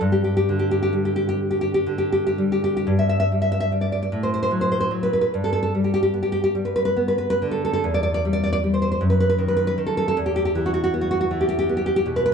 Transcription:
nylon-string guitar
0.01 G2
0.12 G4
0.24 G4
0.37 G4
0.49 D3
0.59 G4
0.71 G4
0.83 G4
0.93 G3
1.05 G4
1.16 G4
1.29 G4
1.51 G4
1.61 G4
1.74 G4
1.86 D3
1.98 G4
2.12 G4
2.27 G4
2.38 G3
2.52 G4
2.64 G4
2.77 G4
2.87 G2
2.99 E5
3.09 E5
3.20 E5
3.32 G3
3.42 E5
3.52 E5
3.60 E5
3.72 G3
3.81 D5
3.92 D5
4.03 D5
4.12 A2
4.23 C5
4.34 C5
4.43 C5
4.51 F#3
4.61 C5
4.72 C5
4.81 C5
4.91 F#3
5.03 B4
5.13 B4
5.21 B4
5.34 G2
5.44 A4
5.53 A4
5.63 A4
5.75 G3
5.84 G4
5.94 G4
6.03 G4
6.14 B3
6.23 G4
6.32 G4
6.44 G4
6.55 G3
6.65 B4
6.76 B4
6.85 B4
6.96 B3
7.08 B4
7.18 B4
7.30 B4
7.42 D3
7.51 A4
7.65 A4
7.73 A4
7.84 E2
7.94 D5
8.03 D5
8.14 D5
8.25 G3
8.33 D5
8.44 D5
8.53 D5
8.64 G3
8.74 C5
8.82 C5
8.92 C5
9.01 F#2
9.10 B4
9.20 B4
9.29 B4
9.38 D#3
9.48 B4
9.57 B4
9.67 B4
9.78 D#3
9.87 A4
9.97 A4
10.08 A4
10.17 E2
10.26 G4
10.36 G4
10.45 G4
10.55 E3
10.66 F#4
10.74 F#4
10.84 F#4
10.94 B3
11.01 F#4
11.11 F#4
11.21 F#4
11.31 E3
11.41 G4
11.49 G4
11.59 G4
11.69 B3
11.77 G4
11.86 G4
11.96 G4
12.06 B2
12.16 B4
12.26 B4

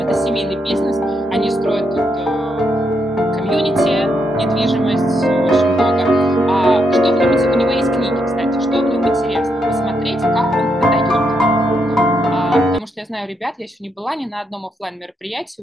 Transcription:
felt piano
Already playing: D#2 D#3 A#3 C4 A#4 C5 D#5 F5 G5 A5
0.08 D2 G4 A#4 D5
0.70 G3 A#3 D4
1.02 G5
1.32 D3 G3 A#3 F5
1.65 F4 D5 D#5
1.96 D2 A4 F5
2.26 D3 A#4 G5
2.57 A2 A4 F5
2.88 D3
3.17 F3 A4 F5
3.38 F5
3.48 D3 G4 D#5
3.76 A1 F4 D5
4.06 D3
4.35 A2
4.64 C3
4.93 F3
5.22 D#4 C5
5.49 F#2 F#4 D#5
5.78 A#3 G#4 F5
6.05 C#3 F#4 D#5
6.36 A#3
6.64 C#4 F#4 D#5
6.93 A#3 F4 C#5
7.20 C#2 F4 C5
7.51 A#3
7.82 C#3
8.11 A#3
8.42 C#4
8.72 A#3 F4 C#5
9.03 D2 A4 F5
9.35 D3 A#4 G5
9.62 A4 F5
9.67 A2
9.95 D3
10.22 F3 A4 F5
10.43 A#5
10.53 D3 C5 A5
10.82 A1 F5 C6
11.10 D3 F5 D6
11.40 A2 F5 C6
11.70 D3
11.97 F3 F5 C6
12.24 D3 A4 F5
12.52 F#2 A#4 F#5

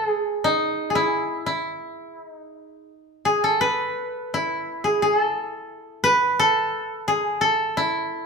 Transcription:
koto
Already playing: A4 B4
0.06 G#4
0.44 D#4
0.90 G#4
0.95 E4
1.46 E4
2.26 D#4
3.25 G#4
3.44 A4
3.61 B4
4.34 E4
4.84 G#4
5.02 G#4
5.17 A4
6.04 B4
6.39 A4
7.08 G#4
7.41 A4
7.77 E4

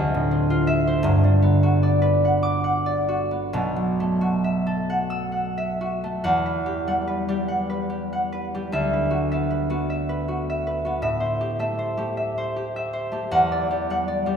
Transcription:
harp
Already playing: D2
0.14 A2
0.31 C4
0.50 F4
0.67 E5
0.87 C5
1.03 G1 G2
1.24 D3
1.42 B3
1.63 F#4
1.83 D5
2.02 B4
2.25 F#5
2.43 D6
2.64 F#5
2.86 D5
3.09 F#4
3.31 B3
3.53 B1 B2
3.76 F#3
4.00 A3
4.21 F#4
4.44 E5
4.67 A4
4.90 F#5
5.10 E6
5.32 F#5
5.58 E5
5.81 F#4
6.04 A3
6.24 E2 F#5
6.46 B4
6.66 G4
6.87 G3 F#5
7.08 B4
7.29 G3 G4
7.48 F#5
7.70 B4
7.90 G4
8.13 F#5
8.32 B4
8.55 G3 G4
8.72 D2 E5
8.93 B4
9.10 F#4
9.31 B3 E5
9.50 B4
9.70 B3 F#4
9.90 E5
10.09 B4
10.28 F#4
10.50 E5
10.67 B4
10.85 B3 F#4
11.02 A2 E5
11.20 C5
11.41 G4
11.59 A3 E5
11.79 C5
11.97 A3 G4
12.17 E5
12.38 C5
12.56 G4
12.76 E5
12.93 C5
13.12 A3 G4
13.31 E2 F#5
13.52 D5
13.71 G4
13.90 G3 F#5
14.08 D5
14.26 G3 G4

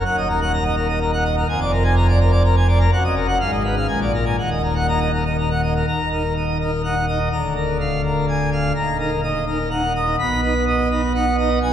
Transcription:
pipe organ
0.05 D#1 D#2 F#5
0.17 D#5
0.29 A#4
0.42 F#5
0.53 A#5
0.64 D#5
0.76 A#4
0.88 D#5
1.00 A#4
1.13 F#5
1.25 D#5
1.37 A#4
1.49 F1 F2 G#5
1.61 D5
1.73 A#4
1.84 G#5
1.96 A#5
2.08 D5
2.20 A#4
2.32 D5
2.45 A#4
2.57 G#5
2.68 D5
2.80 A#4
2.93 F#1 F#2 F#5
3.05 D#5
3.16 A#4
3.28 F#5
3.40 G#1 G#2 F5
3.52 D#5
3.64 B4
3.77 F5
3.88 A#1 A#2 G#5
4.01 D5
4.14 A#4
4.26 G#5
4.38 D#1 D#2 F#5
4.51 D#5
4.63 A#4
4.75 F#5
4.88 D#4 A#5
5.00 D#5
5.14 A#4
5.26 D#5
5.38 A#4
5.51 F#5
5.63 D#5
5.76 A#4
5.88 D#1 D#2 A#5
6.12 D#4 A#4
6.37 D#5
6.61 D#4 A#4
6.84 D#4 F#5
7.08 D#4 D#5
7.32 D1 D2 A#5
7.56 A#4
7.80 F5
8.04 A#4
8.29 G#5
8.52 F5
8.76 D#1 D#2 A#5
9.00 D#4 A#4
9.23 D#5
9.47 D#4 A#4
9.71 D#4 F#5
9.95 D#4 D#5
10.19 B1 B2 B5
10.43 D#4 B4
10.67 D#5
10.91 D#4 B4
11.15 D#4 F#5
11.38 D#4 D#5
11.62 B1 B2 G#5

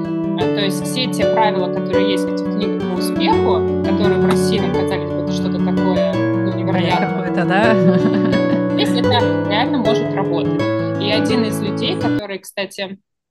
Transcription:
nylon-string guitar
Already playing: E3 G3
0.05 E4
0.24 G3
0.41 D3 D4 A4
0.61 F#3
0.82 D4
1.04 F#3
1.22 D4 F#4 D5
1.43 F#3
1.59 D4
1.76 F#3
1.93 D4 B4
2.11 F#3
2.27 D4
2.45 F#3
2.62 D4 A4
2.80 F#3 B3 G4
2.96 A3 D4 F#4
3.16 F#3 G3 E4
3.33 F#2 A3 F#4
3.51 F#3
3.68 D4
3.84 F#3 G3 E4
4.04 D3 A3 F#4
4.21 F#3
4.39 D4
4.58 F#3 B3 G4
4.74 F#2 D4 A4
4.91 D3
5.10 D4
5.27 F#3
5.43 D3
5.59 F#3
5.77 D4 B4
5.96 F#3 F#4 D5
6.13 A#2 E4 C#5
6.33 F#3
6.51 E4
6.73 F#3
6.90 E3 A#4 F#5
7.09 F#3
7.27 E4
7.44 F#3
7.63 B2 F#4 D5
7.81 F#3
8.00 D4
8.17 F#3
8.33 B3 E4 C#5
8.51 F#3
8.70 D4
8.87 F#3
9.04 G#2 B4
9.12 A4
9.20 E3 D4 B4
9.45 D4
9.66 E3
9.85 D3 G#4 E5
10.05 E3
10.25 D4
10.45 E3
10.59 A2 E4 C#5
10.79 E3
10.95 C#4
11.13 E3 D4 B4
11.29 A3 C#4 A4
11.49 E3
11.67 C#4
11.85 E3
12.01 B2 D4 B4

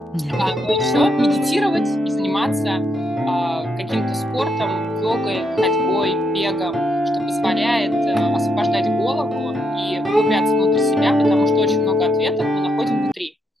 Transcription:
steel-string acoustic guitar
Already playing: E2 A3
0.30 B2 C5
0.46 A4
0.57 C5
0.69 A4
0.78 C3 G4
0.94 D4
1.03 D3 G4
1.19 D4
1.30 C4
1.42 C4
1.74 A3
2.45 A2
2.94 F4
3.17 C3
3.64 B2
3.89 A2 E3 G3 C4 G4
4.39 A4
4.60 E3 G3
5.08 C4 G4
5.32 E2 E4
5.58 A4
5.79 C4
6.02 E3
6.50 G3
6.73 D3 F4
7.20 F4
7.43 A3 C4
7.92 F4
8.14 A2 C4
8.60 F4
8.84 A3
9.31 C4
9.55 D3 F4
10.05 A4
10.26 A3
10.72 C4 G4
10.96 A2 D4
11.25 A4
11.46 C4
11.67 A3
12.39 D3 G4
12.86 C4
13.09 A3

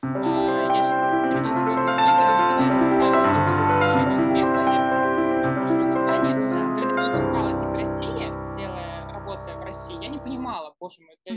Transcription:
grand piano
0.03 C3
0.15 G3
0.26 E4
0.37 G4
0.48 C5
0.59 E5
0.70 G5
0.80 E5
0.91 C5
1.02 G4
1.12 E4
1.23 C4
1.34 C3
1.45 A3
1.55 F4
1.66 A4
1.77 C5
1.88 F5
1.98 A5
2.08 F5
2.18 C5
2.28 A4
2.39 F4
2.49 C4
2.59 C3
2.70 G3
2.81 E4
2.91 G4
3.02 C5
3.13 E5
3.24 G2
3.35 D3
3.46 F4
3.58 A4
3.69 B4
3.81 F5
3.94 C3
4.06 G3
4.19 E4
4.30 G4
4.43 C5
4.55 E5
4.67 G5
4.79 E5
4.91 C5
5.05 G4
5.17 E4
5.31 C4
5.44 C3
5.57 G3
5.70 E4
5.82 G4
5.95 C5
6.09 E5
6.22 C3
6.36 G#3
6.51 F4
6.66 G#4
6.82 C5
6.97 F5
7.13 C2 G2 E3 G3 C4 E4

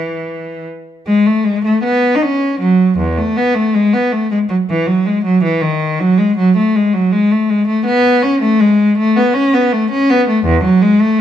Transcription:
cello
Already playing: E3
1.07 G#3
1.26 A3
1.44 G#3
1.65 A3
1.83 B3
2.15 D#4
2.23 C#4
2.60 F#3
2.98 E2
3.18 A3
3.37 B3
3.55 A3
3.74 G#3
3.94 B3
4.12 A3
4.31 G#3
4.49 F#3
4.70 E3
4.87 F#3
5.06 G#3
5.25 F#3
5.44 E3
5.62 D#3
6.00 F#3
6.18 G#3
6.37 F#3
6.57 A3
6.75 G#3
6.94 F#3
7.12 G#3
7.31 A3
7.50 G#3
7.67 A3
7.86 B3
8.23 C#4
8.42 A3
8.60 G#3
8.98 A3
9.17 B3
9.34 C#4
9.54 B3
9.72 A3
9.91 C#4
10.10 B3
10.28 A3
10.45 E2
10.64 F#3
10.82 G#3
11.01 A3

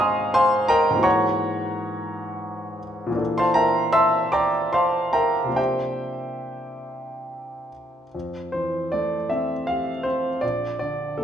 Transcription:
grand piano
Already playing: G#2 D#3 A#3 G4 G#4 C5 F5 A#5 C#6 F6
0.00 D#5 G#5 C6 D#6
0.34 C5 F5 G#5 C6
0.68 A#4 D#5 G5 A#5
0.90 G#2 E3
0.96 A#3 F#4
1.01 G#4 C#5 F#5 A#5 C#6
3.07 A#2 E3
3.12 A#3 D4
3.17 A4
3.38 C5 F5 A5 C6
3.54 A#4 E5 G5 A#5
3.93 E5 A5 C6 E6
4.32 D5 G5 A#5 D6
4.73 C5 F5 A5 C6
5.13 A#4 E5 G5 A#5
5.44 C3 F3
5.49 A#3 D4
5.56 G4 C5 E5 G5
8.15 F2
8.52 E3 C5
8.92 A3 D5
9.29 C4 E5
9.67 G4 F5
10.03 C4 C5
10.41 A#1 D5
10.79 D3 D5
11.18 A#3 A4

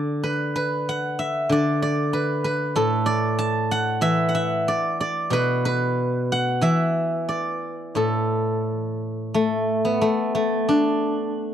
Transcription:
guzheng
Already playing: D3 A4 D5
0.23 B4
0.56 B4
0.89 F#5
1.19 E5
1.49 D3 D5
1.82 D5
2.13 B4
2.44 B4
2.76 A2 A4
3.06 D5
3.39 A5
3.71 F#5
4.01 E3 E5
4.29 F#5
4.35 E5
4.68 D5
5.01 D5
5.30 B2 B4
5.65 B4
6.32 F#5
6.61 E3 E5
7.29 D5
7.95 A2 A4
9.34 A3
9.85 B3
10.01 A3
10.35 A3
10.69 D4

